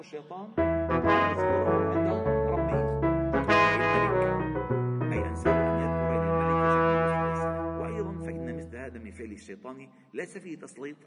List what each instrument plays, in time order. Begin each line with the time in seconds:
0.58 fingered electric bass E2, upright piano E3 E4 E5
0.88 trombone section B2 E3, upright piano B3 B4
1.03 fingered electric bass F#2, upright piano E3 E4 E5, trombone section E3 G#3
1.19 upright piano B3 B4
1.34 trombone section D#3 F#3
1.49 fingered electric bass F#2, upright piano B3 B4
1.64 trombone section C#3 E3, upright piano A3 A4 C#5
1.94 upright piano E3 E4 E5
2.10 upright piano A3 A4 C#5
2.25 fingered electric bass C#2, upright piano A3 A4 C#5
2.56 upright piano E3 E4 E5
2.71 fingered electric bass C#2, upright piano A3 A4 C#5
3.02 upright piano E3 E4 E5
3.32 trombone section C#3 E3, upright piano G#3 G#4 B4
3.47 fingered electric bass G#1, upright piano E3 E4 E5, trombone section E3 G#3
3.63 upright piano G#3 G#4 B4
3.78 trombone section E3 G#3
3.93 fingered electric bass B1, upright piano G#3 G#4 B4
4.09 trombone section D#3 F#3, upright piano F#3 F#4 B4
4.39 upright piano D#3 D#4 D#5
4.55 upright piano F#3 F#4 B4
4.69 fingered electric bass B2, upright piano F#3 F#4 B4
5.00 upright piano D#3 D#4 D#5
5.15 fingered electric bass E2, upright piano F#3 F#4 B4
5.45 fingered electric bass E2, upright piano E3 B3 E4 G#4 B4 E5, trombone section E3